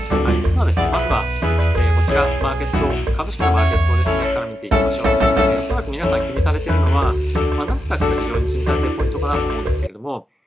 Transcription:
Already playing: A4 D5
0.10 D2 D4 F#4 A4, bombo rim, low conga, low timbale, short guiro
0.27 bombo rim, low conga, low timbale, short guiro
0.43 E2, bombo low, bombo rim, cowbell, high conga, long guiro
0.76 B1 B3 E4 G#4 D5 F#5, bombo rim, high conga, short guiro
0.93 B4 E5, bombo rim, short guiro
1.10 B1, bombo low, bombo rim, cowbell, high conga, long guiro
1.42 E2 B3 E4 G#4 B4 E5, bombo rim, high conga, short guiro
1.59 B4 D5, bombo rim, short guiro
1.74 E2 G#4 B4, bombo low, bombo rim, cowbell, high conga, long guiro
2.08 B1 B3 E4 G#4 C#5, bombo rim, high conga, short guiro
2.25 bombo rim, short guiro
2.40 B1 G#4 B4, bombo low, bombo rim, cowbell, high conga, long guiro
2.73 B1 B3 E4 F#4, bombo rim, high conga, low conga, short guiro
2.90 bombo rim, short guiro
3.06 A1, bombo low, bombo rim, cowbell, high conga, long guiro
3.39 E2 C#4 E4 A4 C#5 F#5, bombo rim, high conga, short guiro
3.56 C#5 E5, bombo rim, short guiro
3.72 E2, bombo low, bombo rim, cowbell, high conga, long guiro
4.05 A1 C#4 E4 A4 C#5 E5, bombo rim, high conga, short guiro
4.22 A4 C#5, bombo rim, short guiro
4.71 A1 C#4 E4 A4 C#5 E5, bombo low, low conga, high timbale, long guiro
5.04 A1 C#4 E4 A4 C#5 E5, bombo low, low conga, high timbale
5.20 A1 C#4 E4 A4 C#5 E5, bombo low, low conga, high timbale, long guiro
5.37 A1 C#4 E4 A4 C#5 E5, bombo low, low conga, high timbale, long guiro
5.70 A1, bombo low, bombo rim, cowbell, high conga, long guiro
6.03 C#4 E4 A4 C#5, bombo rim, high conga, short guiro
6.20 bombo rim, short guiro
6.36 E2 B4, bombo low, bombo rim, cowbell, high conga, long guiro
6.52 A1 A4
6.68 E2 C#4 E4 B4, bombo rim, high conga, short guiro
6.86 A4, bombo rim, short guiro
7.02 D2 F#4, bombo low, bombo rim, cowbell, high conga, long guiro
7.35 D4 F#4 A4, bombo rim, high conga, short guiro
7.52 bombo rim, short guiro
7.68 A1, bombo low, bombo rim, cowbell, high conga, long guiro
7.84 D2
8.00 A1 D4 F#4 A4, bombo low, bombo rim, high conga, low conga, short guiro
8.18 bombo rim, short guiro
8.33 D2 F#4, bombo low, bombo rim, cowbell, high conga, long guiro
8.48 A4
8.65 D4 F#4 A4, bombo rim, high conga, short guiro
8.81 E4, bombo rim, short guiro
9.00 A1 A4, bombo low, bombo rim, cowbell, high conga, long guiro
9.16 D2 B4
9.33 A1 D4 F#4 A4, bombo rim, high conga, short guiro
9.49 F#4, bombo rim, short guiro
9.65 D2 B4, bombo low, bombo rim, cowbell, high conga, long guiro
9.82 C#5

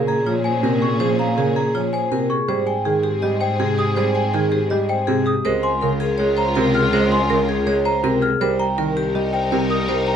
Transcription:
Already playing: A#2 C#3 C#4 G#4 A#4
0.07 G#4 A#5
0.26 F3 F4 C#5
0.44 C5 G#5
0.63 C3 C4 A#4
0.82 G#4 C#6
1.00 F3 G#4 C5
1.19 F5 A#5
1.37 C#3 G#4 A#4
1.56 G#4 A#5
1.75 F3 F4 C#5
1.93 C5 G#5
2.12 C3 C4 A#4
2.30 G#4 C#6
2.48 G#2 G3 C4 G#4 C5
2.67 G5 G#5
2.85 D#3 G#4
3.03 G4
3.22 G3 G4 D#5
3.41 C5 G5
3.59 C3 C4 G#4
3.78 G4 D#6
3.96 G3 G#4 C5
4.15 G5 G#5
4.34 D#3 G#4
4.52 G4
4.70 G3 G4 D#5
4.89 C5 G5
5.07 C3 C4 G#4
5.26 G4 D#6
5.45 C#2 G#3 F4 A#4 C5
5.63 G#5 C6
5.81 C#3 A#4
6.00 G#4
6.18 G#3 G#4 C#5
6.37 C5 A#5
6.55 C3 C4 A#4
6.74 G#4 F6
6.93 G#3 A#4 C5
7.12 G#5 C6
7.30 C#3 A#4
7.49 G#4
7.67 G#3 G#4 C#5
7.85 C5 A#5
8.03 C3 C4 A#4
8.22 G#4 F6
8.41 C2 G3 D#4 A#4 C5
8.59 G5 A#5
8.78 D#3 A#4
8.97 G4
9.15 G3 G4 D#5
9.33 C5 G5
9.52 C3 C4 A#4
9.70 G4 D#6
9.89 G3 A#4 C5
10.07 G5 A#5

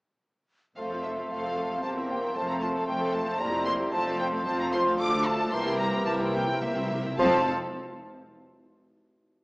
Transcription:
0.76 F1 F2 A3 C4 F4 A4 C5 F5
0.90 C4 F4 A4 F5
1.03 A3 F4 A4 C5 E5
1.17 C4 F4 A4 F5
1.30 F1 F2 A3 F4 A4 C5 F5
1.43 C4 F4 A4 F5
1.56 A3 F4 A4 C5
1.69 C4 F4 A4 F5
1.82 E1 E2 A#3 G4 A#4 C5 A5
1.96 C4 E4 A#4 E5
2.09 A#3 G4 C5 G5
2.22 C4 E4 A#4 E5
2.35 F1 F2 A3 F4 A4 C5 A5
2.47 C4 A4 F5 A#5
2.60 A3 F4 C5 A5
2.74 C4 A4 F5
2.86 F1 F2 A3 F4 C5 G5
3.00 C4 A4 F5
3.13 A3 F4 C5 A5
3.26 C4 A4 F5
3.39 F1 F2 G3 A#3 E4 A#4 C5 A#5
3.53 C4 G4 A#4
3.66 A#3 E4 A#4 C5 C6
3.79 C4 G4 A#4
3.92 F1 F2 F3 C4 F4 C5 A5
4.06 A3 C4 A4 F5
4.18 C4 F4 C5 G5
4.33 A3 C4 A4 F5
4.45 F1 F2 C4 F4 C5 A5
4.59 A3 C4 A4 F5 A#5
4.72 C4 F4 C5 C6
4.85 A3 C4 A4 F5
4.99 D2 F3 A3 F4 A4 D5 D6
5.12 A3 D4 A4 F5
5.25 F3 F4 D5 A5
5.38 A3 D4 A4 F5
5.52 C2 C3 E3 A#3 E4 G4 A#4 C5 E5 C6
5.65 C3 C4 E4 A#4 G5
5.75 C3 C5 A#5
5.79 C3 A#3 G4 E5 A#5
5.91 C3 C4 E4 A#4 G5
5.98 C3
6.05 C2 C3 A#3 G4 C5 E5 A5
6.13 C3
6.20 C3 C4 E4 A#4 G5
6.29 C3
6.34 C3 A#3 G4 C5 E5 G5
6.44 C3 G5
6.48 C3 C4 E4 A#4
6.59 C2 C3 A#3 G4 C5 E5
6.67 C3
6.75 C3 C4 E4 A#4 G5
6.83 C3
6.90 C3 A#3 G4 C5 E5
6.99 C3
7.04 C3 C4 E4 A#4 G5
7.18 F1 F2 F3 C4 F4 A4 C5 F5 A5

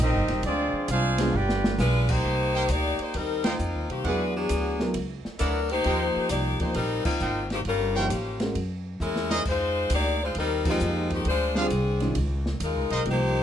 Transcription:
Already playing: A#1
0.00 G3 A#3 C4 D#4 G4 A#4 D#5
0.13 G1
0.28 D#1, snare, ride
0.43 D2 F3 G#3 C4 D4 F4 G#4 D5, ride
0.73 muted upright bass stroke
0.88 C2 G#3 C4 D4 F4 G#4 C5 F5, hi-hat pedal, ride
1.18 G#3 B3 D4 F4, snare, ride
1.33 G1 B3 D4 F4 G4 B4 D5 G5
1.49 snare
1.64 snare
1.78 B1 G#3 D4 F4 B4, snare, hi-hat pedal
2.09 A#3 D#4 G4 C5, kick, crash
2.24 C2
2.54 D#4 A#4 C5 G5
2.68 D2 A#3 D#4 G4 D5, hi-hat pedal, ride
2.99 A#3 D#4 G4 C5, muted upright bass stroke, ride
3.14 D#2 G3 C4 D#4 A#4, ride
3.44 A#3 C4 D#4 F4 A#4 C5 G5, snare, ride
3.59 F2, hi-hat pedal
3.74 D#2
3.89 C2 D#3 A#3 C4 G4, ride
4.04 E2 F#3 G#3 B3 D4 E4 F#4 G#4 B4 D5 F#5, ride
4.36 F#3 B3 D4 G#4
4.49 D2, hi-hat pedal, ride
4.80 F#3 B3 E4 A#4, snare
4.94 C#2, ride
5.25 muted upright bass stroke, snare
5.39 D2 F#3 B3 D4 E4 G#4 A#4 D5 F#5, hi-hat pedal, ride
5.69 A#3 D#4 G4 C5, ride
5.84 D#2 F3 A#3 D#4 G4 A#4 C5 G5, ride
6.16 muted upright bass stroke
6.29 C2 A#3 D#4 G4 D5, hi-hat pedal, ride
6.60 F3 A#3 D#4 G4 C5, muted upright bass stroke, kick, ride
6.74 A#1 G3 C4 D#4 A#4, ride
7.05 A#3 C4 D#4 F4, muted upright bass stroke, kick, crash
7.20 G#1 D#4 A#4 C5 G5, hi-hat pedal
7.50 D#3 A#3 C4 G4, snare, ride
7.65 G1 G3 C#4 F4 A#4, ride
7.95 F3 A#3 C#4 D#4 F4 G4 A#4 C#5 G5
8.10 A1, hi-hat pedal, ride
8.40 G#3 C#4 F#4 A#4, snare, ride
8.55 F#2, ride
9.00 E2 G#3 C#4 E4 A#4, hi-hat pedal
9.16 snare
9.29 D#4 G#4 C5 D#5, snare
9.45 F2 F4 C5, kick, crash
9.49 G#3 D#4
9.90 D2, hi-hat pedal, ride
9.94 A#3 D#4 G4 D5
10.24 G#3 D#4 F4 C5
10.35 D#2, ride
10.39 G3 C4 D#4 A#4
10.65 F3 A#3 D#4 G4, kick, crash
10.69 G#3 C4 D#4 F4
10.80 F2, hi-hat pedal
11.10 D#3 G#3 C4 G4, kick, ride
11.25 D2 G#3 D4 F4 C5, ride
11.55 D3 G3 C4 D4 F4 G#4 C5 F5, snare
11.59 F3 D4
11.70 C2, hi-hat pedal, ride
12.00 D#3 G#3 C#4 F4, snare, ride
12.15 C#2, ride
12.46 snare
12.60 D#2 A#4, hi-hat pedal, ride
12.64 G#3 D#4 F4
12.76 C#2
12.90 B1 D#4 A#4 C5 D#5, ride
13.05 C2 F3 A#3 D#4 G4, ride
13.10 A#3 D#4 G4 C5

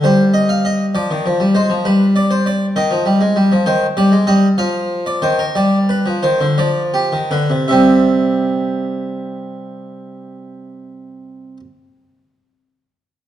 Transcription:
0.04 G3 C5
0.34 D#5
0.49 F5
0.65 D#5
0.95 F3 D5
1.11 D#3
1.26 F3
1.40 G3
1.55 G#3 C5
1.70 F3
1.85 G3 B4
2.16 D5
2.31 C5
2.46 D5
2.76 D#3 D#5
2.91 F3
3.06 G3
3.21 G#3
3.36 G3
3.52 F3
3.66 D#3 C5
3.97 G3 D5
4.12 G#3
4.27 G3 D#5
4.58 F3 F5
5.06 D5
5.22 D#3 C5
5.39 A#4
5.55 G3 D5
5.89 B4
6.06 F3
6.23 D#3 C5
6.41 D3
6.58 F3 D5
6.94 G4
7.12 D#3
7.31 D3 B4
7.50 C3
7.68 C3 G3 C4 E5

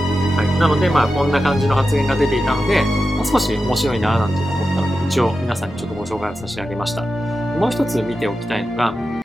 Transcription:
Already playing: F#1 F#2 B3 D#4 F#4 G#4 B5
0.91 F#5
1.30 G#5
1.51 G#2
1.55 B3
1.60 D#4
1.64 G#2 B3 G#4 A#5
1.69 G#1 A#5
2.47 C#6
3.24 B3 G#4 B5
3.83 F#2
3.88 A#3
3.92 E4
3.97 A#4
4.01 F#1 F#2 C#4 E4 A#5
5.26 D#5
5.53 F2
5.57 C4
5.61 D#4
5.66 A4 F5
5.70 F1 F2 A3 D#4 F5
6.39 A#2
6.43 A#3
6.48 F4
6.52 D4 A#4
6.56 A#1 A#2 F3 A#3 F4 D5 F5
8.15 F4 F5
8.78 D#3
8.82 A#3
8.86 F4
8.91 G3 G4 G5
8.95 D#2 D#3 D#5 G5

